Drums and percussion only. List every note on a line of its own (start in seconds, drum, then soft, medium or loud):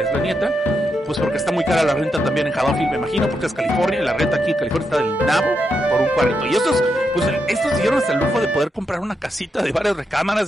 0.15 frame drum medium
0.66 frame drum medium
1.17 frame drum medium
1.43 frame drum soft
1.67 frame drum medium
2.17 frame drum medium
2.43 frame drum soft
2.67 frame drum medium
3.18 frame drum medium
3.44 frame drum soft
3.69 frame drum medium
4.20 frame drum medium
4.71 frame drum medium
4.96 frame drum soft
5.21 frame drum medium
5.46 frame drum soft
5.71 frame drum medium
6.21 frame drum medium
6.47 frame drum soft
6.72 frame drum medium
7.22 frame drum medium
7.47 frame drum soft
7.72 frame drum medium
8.21 frame drum medium